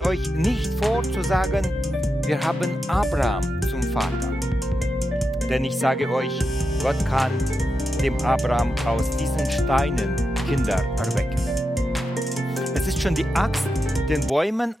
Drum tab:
CC |------------------------------------------------------------------------------------------------|------------------------------------------------------------------------------------------------|------------------------------------------------------------------------------------------------|------------------------------------------------------------------------------------------------|
HH |x-----------x-----------x-----------x-----------x-----------x-----------x-----------x-----------|x-----------x-----------x-----------x-----------x-----------x-----------x-----------o-----------|x-----------x-----------x-----------x-----------x-----------x-----------x-----------x-----------|x-----------x-----------x-----------x-----------------------------------------------------------|
CP |------------------------------------------------x-----------------------------------------------|------------------------------------------------x-----------------------------------------------|------------------------------------------------x-----------------------------------------------|------------------------------------------------------------------------------------------------|
BD |o-----------------------o-----------------------------------------------------o-----------o-----|o-----------------------o-----------------------------------------------------o-----------o-----|o-----------------------o-----------------------------------------------------o-----------o-----|o-----------------------o-----------------------------------------------------------------------|

CC |x-----------------------------------------------------------------------------------------------|------------------------------------------------------------------------------------------------|------------------------------------------------------------------------------------------------|------------------------------------------------------------------------------------------------|
HH |x-----------x-----------x-----------x-----------x-----------x---x---x---x-----------x---x---x---|x-----------x-----------x-----------x-----------x-----------x---x---x---x-----------x---x---x---|x-----------x-----------x-----------x-----------x-----------x---x---x---x-----------x---x---x---|x-----------o-----------x-----------x-----------x-----------x--x--x--x--x-----------x-----x-----|
CP |------------------------------------------------x-----------------------------------------------|------------------------------------------------x-----------------------------------------------|------------------------------------------------x-----------------------------------------------|------------------------------------------------x-----------------------------------------------|
BD |o-----------o-----------------------o-----------------------o-----------o-----------------------|o-----------------------------------o-----------------------o-----------------------------------|o-----------o-----------------------o-----------------------o-----------o-----------------------|o-----------o-----------------------o-----------------------------------------------------------|

CC |------------------------------------------------------------------------------------------------|
HH |x-----------x-----------x-----------x-----------x-----------x---x---x---x-----------x---x-------|
CP |------------------------------------------------x-----------------------------------------------|
BD |o-----------o-----------------------o-----------------------o-----------o-----------------------|